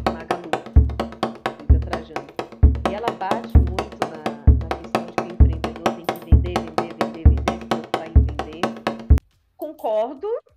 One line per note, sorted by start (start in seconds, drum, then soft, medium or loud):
0.07 davul high medium
0.20 davul high soft
0.31 davul high medium
0.44 davul high soft
0.53 davul high medium
0.66 davul high soft
0.76 davul low medium
0.90 davul high soft
1.00 davul high medium
1.12 davul high soft
1.23 davul high medium
1.35 davul high soft
1.46 davul high medium
1.60 davul high soft
1.70 davul low medium
1.82 davul high soft
1.93 davul high soft
2.16 davul high soft
2.29 davul high soft
2.39 davul high soft
2.52 davul high soft
2.63 davul low medium
2.75 davul high soft
2.85 davul high medium
2.98 davul high soft
3.08 davul high medium
3.21 davul high soft
3.31 davul high medium
3.44 davul high soft
3.55 davul low loud
3.67 davul high soft
3.79 davul high medium
3.92 davul high soft
4.02 davul high medium
4.15 davul high soft
4.26 davul high medium
4.47 davul low medium
4.61 davul high soft
4.71 davul high medium
4.84 davul high soft
4.95 davul high medium
5.08 davul high soft
5.18 davul high medium
5.30 davul high soft
5.40 davul low medium
5.53 davul high soft
5.64 davul high soft
5.76 davul high soft
5.86 davul high medium
6.09 davul high medium
6.22 davul high soft
6.32 davul low medium
6.46 davul high soft
6.56 davul high medium
6.68 davul high soft
6.78 davul high medium
6.90 davul high soft
7.01 davul high medium
7.14 davul high soft
7.25 davul low loud
7.37 davul high soft
7.48 davul high medium
7.61 davul high soft
7.71 davul high medium
7.84 davul high soft
7.94 davul high medium
8.06 davul high soft
8.16 davul low medium
8.29 davul high soft
8.39 davul high soft
8.53 davul high soft
8.63 davul high medium
8.77 davul high soft
8.87 davul high medium
8.99 davul high soft
9.10 davul low medium